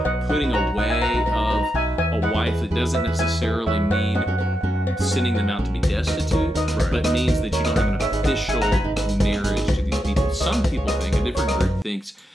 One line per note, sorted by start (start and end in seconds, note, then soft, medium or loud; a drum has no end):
0.05 0.34 B1 loud
0.05 0.28 D#5 medium
0.05 0.28 F#5 loud
0.05 cowbell medium
0.29 0.37 D#4 medium
0.29 0.37 F#4 medium
0.29 0.37 B4 medium
0.29 0.52 D#5 medium
0.29 0.53 F#5 medium
0.29 cowbell medium
0.41 0.70 B1 medium
0.41 0.50 D#4 medium
0.41 0.50 F#4 medium
0.41 0.50 B4 medium
0.53 0.68 D#4 medium
0.53 0.68 F#4 medium
0.53 0.69 C#5 medium
0.53 0.76 F#5 medium
0.53 0.78 A#5 loud
0.53 cowbell medium
0.77 1.06 B1 medium
0.77 1.00 D#4 medium
0.77 1.00 F#4 medium
0.77 1.00 B4 medium
0.77 0.89 D#5 medium
0.77 0.90 F#5 medium
0.90 1.01 E5 medium
0.90 1.02 G#5 loud
1.02 1.09 F#5 medium
1.02 1.08 A#5 loud
1.02 cowbell medium
1.09 1.16 A#5 medium
1.14 1.61 B1 medium
1.14 1.21 D#4 medium
1.14 1.21 F#4 medium
1.14 1.21 B4 medium
1.14 1.23 A#5 medium
1.24 1.41 D#4 medium
1.24 1.41 F#4 medium
1.24 1.41 B4 medium
1.24 1.30 A#5 medium
1.24 cowbell medium
1.32 1.39 A#5 medium
1.40 1.46 A#5 medium
1.47 1.54 A#5 medium
1.47 cowbell medium
1.51 1.65 D#4 medium
1.51 1.65 F#4 medium
1.51 1.65 B4 medium
1.55 1.62 A#5 medium
1.63 1.70 A#5 medium
1.74 1.93 B1 medium
1.74 1.98 D#4 medium
1.74 1.98 F#4 medium
1.74 1.98 B4 medium
1.74 1.97 E5 medium
1.74 1.97 G#5 loud
1.98 2.27 E2 loud
1.98 2.21 E5 medium
1.98 2.23 G#5 loud
1.98 cowbell loud
2.22 2.30 E4 medium
2.22 2.30 G#4 medium
2.22 2.30 B4 medium
2.22 2.91 D#5 medium
2.22 2.97 F#5 loud
2.22 cowbell medium
2.34 2.63 E2 medium
2.34 2.41 E4 medium
2.34 2.41 G#4 medium
2.34 2.41 B4 medium
2.46 2.61 E4 medium
2.46 2.61 G#4 medium
2.46 2.61 B4 medium
2.46 cowbell medium
2.71 2.99 E2 medium
2.71 2.92 E4 medium
2.71 2.92 G#4 medium
2.71 2.92 B4 medium
2.94 3.17 B4 medium
2.94 3.18 E5 medium
2.94 cowbell medium
3.07 3.54 E2 medium
3.07 3.14 E4 medium
3.07 3.14 G#4 medium
3.07 3.14 B4 medium
3.19 3.33 E4 medium
3.19 3.33 G#4 medium
3.19 3.33 B4 medium
3.19 3.64 E5 medium
3.19 3.63 G#5 loud
3.19 cowbell medium
3.42 3.57 E4 medium
3.42 3.57 G#4 medium
3.42 3.57 B4 medium
3.42 cowbell medium
3.66 3.86 E2 medium
3.66 3.91 E4 medium
3.66 3.91 G#4 medium
3.66 3.91 B4 medium
3.66 3.89 C#5 medium
3.66 3.91 E5 medium
3.90 4.19 F#2 loud
3.90 4.13 C#5 medium
3.90 4.13 F#5 medium
3.90 cowbell loud
4.15 4.22 C#4 medium
4.15 4.22 F#4 medium
4.15 4.22 A#4 medium
4.15 4.22 D#5 medium
4.15 4.22 F#5 medium
4.15 cowbell medium
4.23 4.55 F#2 medium
4.23 4.34 C#4 medium
4.23 4.30 F#5 medium
4.28 4.34 F#4 medium
4.28 4.35 A#4 medium
4.28 4.36 F#5 medium
4.38 4.54 C#4 medium
4.38 4.54 F#4 medium
4.38 4.54 A#4 medium
4.38 4.44 F#5 medium
4.38 cowbell medium
4.46 4.52 F#5 medium
4.53 4.59 F#5 medium
4.61 4.92 F#2 medium
4.61 4.85 C#4 medium
4.61 4.85 F#4 medium
4.61 4.85 A#4 medium
4.61 4.67 F#5 medium
4.69 4.74 F#5 soft
4.75 4.81 F#5 medium
4.82 4.89 F#5 soft
4.87 4.96 F#5 medium
4.87 cowbell medium
4.97 5.47 F#2 medium
4.97 5.07 C#4 medium
4.97 5.06 F#4 medium
4.97 5.04 F#5 soft
5.01 5.07 G#4 medium
5.01 5.11 F#5 medium
5.11 5.26 C#4 medium
5.11 5.26 F#4 medium
5.11 5.26 A#4 medium
5.11 5.18 F#5 medium
5.11 cowbell medium
5.20 5.26 F#5 medium
5.27 5.33 F#5 medium
5.34 5.50 C#4 medium
5.34 5.50 F#4 medium
5.34 5.50 A#4 medium
5.34 5.41 F#5 medium
5.34 cowbell medium
5.44 5.50 F#5 medium
5.58 5.78 A#1 medium
5.58 5.83 C#4 medium
5.58 5.83 F#4 medium
5.58 5.83 A#4 medium
5.83 6.12 D#2 loud
5.83 kick loud
5.83 closed hi-hat medium
5.83 cowbell medium
6.07 6.14 D#4 medium
6.07 6.14 F#4 medium
6.07 6.15 A#4 medium
6.07 cross-stick medium
6.07 closed hi-hat medium
6.07 cowbell medium
6.19 6.48 D#2 medium
6.19 6.26 D#4 medium
6.19 6.26 F#4 medium
6.19 6.26 A#4 medium
6.19 closed hi-hat medium
6.31 6.46 D#4 medium
6.31 6.46 F#4 medium
6.31 6.46 A#4 medium
6.31 6.54 A#4 medium
6.31 6.57 C#5 medium
6.31 kick medium
6.31 closed hi-hat medium
6.31 cowbell medium
6.54 6.84 D#2 medium
6.54 6.77 D#4 medium
6.54 6.77 F#4 medium
6.54 6.77 A#4 medium
6.54 7.01 B4 medium
6.54 7.04 D#5 medium
6.54 closed hi-hat medium
6.68 cross-stick medium
6.68 closed hi-hat medium
6.80 kick loud
6.80 closed hi-hat medium
6.80 cowbell medium
6.91 7.39 D#2 medium
6.91 6.98 D#4 medium
6.91 6.99 F#4 medium
6.91 6.99 A#4 medium
7.04 7.18 D#4 medium
7.04 7.18 F#4 medium
7.04 7.18 A#4 medium
7.04 7.49 B4 medium
7.04 7.54 D#5 medium
7.04 cross-stick medium
7.04 closed hi-hat medium
7.04 cowbell medium
7.17 closed hi-hat medium
7.27 7.42 D#4 medium
7.27 7.42 F#4 medium
7.27 7.42 A#4 medium
7.27 kick medium
7.27 closed hi-hat medium
7.27 cowbell medium
7.51 7.71 D#2 medium
7.51 7.76 D#4 medium
7.51 7.76 F#4 medium
7.51 7.63 A#4 medium
7.51 7.76 A#4 medium
7.51 7.65 C#5 medium
7.51 closed hi-hat medium
7.64 7.70 B4 medium
7.64 7.70 D#5 medium
7.64 cross-stick medium
7.64 closed hi-hat medium
7.76 8.05 G#1 loud
7.76 7.98 D#5 medium
7.76 8.01 F#5 medium
7.76 kick loud
7.76 closed hi-hat medium
7.76 cowbell medium
7.99 8.07 D#4 medium
7.99 8.07 G#4 medium
7.99 8.07 B4 medium
7.99 8.23 C#5 medium
7.99 8.23 E5 medium
7.99 cross-stick medium
7.99 closed hi-hat medium
7.99 cowbell medium
8.12 8.40 G#1 medium
8.12 8.19 D#4 medium
8.12 8.19 G#4 medium
8.12 8.20 B4 medium
8.12 closed hi-hat medium
8.23 8.39 D#4 medium
8.23 8.39 G#4 medium
8.23 8.39 B4 medium
8.23 8.47 D#5 medium
8.23 8.47 F#5 medium
8.23 kick medium
8.23 closed hi-hat medium
8.23 cowbell medium
8.48 8.77 G#1 medium
8.48 8.70 D#4 medium
8.48 8.70 G#4 medium
8.48 8.70 B4 medium
8.48 8.60 E5 medium
8.48 8.61 G#5 loud
8.48 closed hi-hat medium
8.61 8.72 F#5 medium
8.61 8.73 A#5 loud
8.61 cross-stick medium
8.61 closed hi-hat medium
8.72 9.40 G#5 medium
8.72 9.41 B5 medium
8.72 kick loud
8.72 closed hi-hat medium
8.72 cowbell medium
8.84 9.32 G#1 medium
8.84 8.91 D#4 medium
8.84 8.91 G#4 medium
8.84 8.92 B4 medium
8.96 9.11 D#4 medium
8.96 9.11 G#4 medium
8.96 9.11 B4 medium
8.96 cross-stick medium
8.96 closed hi-hat medium
8.96 cowbell medium
9.09 closed hi-hat medium
9.20 9.35 D#4 medium
9.20 9.35 G#4 medium
9.20 9.35 B4 medium
9.20 kick medium
9.20 closed hi-hat medium
9.20 cowbell medium
9.32 cross-stick medium
9.44 9.63 G#1 medium
9.44 9.68 D#4 medium
9.44 9.68 G#4 medium
9.44 9.68 B4 loud
9.44 closed hi-hat medium
9.57 cross-stick medium
9.57 closed hi-hat medium
9.68 9.97 C#2 loud
9.68 kick loud
9.68 closed hi-hat medium
9.68 cowbell loud
9.92 9.99 F4 medium
9.92 9.99 G#4 medium
9.92 10.00 C#5 loud
9.92 cross-stick medium
9.92 closed hi-hat medium
9.92 cowbell medium
10.04 10.33 C#2 medium
10.04 10.11 F4 medium
10.04 10.12 G#4 medium
10.04 10.12 C#5 medium
10.04 closed hi-hat medium
10.16 10.31 F4 medium
10.16 10.31 G#4 medium
10.16 10.39 G#4 medium
10.16 10.31 C#5 medium
10.16 10.41 C#5 medium
10.16 kick medium
10.16 closed hi-hat medium
10.16 cowbell medium
10.40 10.70 C#2 medium
10.40 10.62 F4 medium
10.40 10.62 G#4 medium
10.40 10.86 B4 medium
10.40 10.62 C#5 medium
10.40 10.85 D#5 medium
10.40 closed hi-hat medium
10.52 cross-stick medium
10.52 closed hi-hat medium
10.64 kick loud
10.64 closed hi-hat medium
10.64 cowbell loud
10.76 11.25 C#2 medium
10.76 10.84 F4 medium
10.76 10.84 G#4 medium
10.76 10.84 C#5 medium
10.87 11.03 F4 medium
10.87 11.03 G#4 medium
10.87 11.34 B4 medium
10.87 11.03 C#5 medium
10.87 11.37 D#5 medium
10.87 cross-stick medium
10.87 closed hi-hat medium
10.87 cowbell medium
11.01 closed hi-hat medium
11.12 11.27 F4 medium
11.12 11.27 G#4 medium
11.12 11.28 C#5 medium
11.12 kick medium
11.12 closed hi-hat medium
11.12 cowbell medium
11.35 11.56 C#2 medium
11.35 11.61 F4 medium
11.35 11.61 G#4 medium
11.35 11.48 A#4 medium
11.35 11.48 C#5 medium
11.35 11.61 C#5 medium
11.35 closed hi-hat medium
11.48 11.82 A#4 medium
11.48 11.82 D#5 medium
11.48 cross-stick medium
11.48 closed hi-hat medium
11.60 11.82 F#2 loud
11.60 kick loud
11.60 closed hi-hat medium
11.60 cowbell loud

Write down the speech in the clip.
putting away of a wife that doesn't necessarily mean sending them out to be destitute, right. but means that you don't have an official marriage to these people. Some people think, a different group thinks,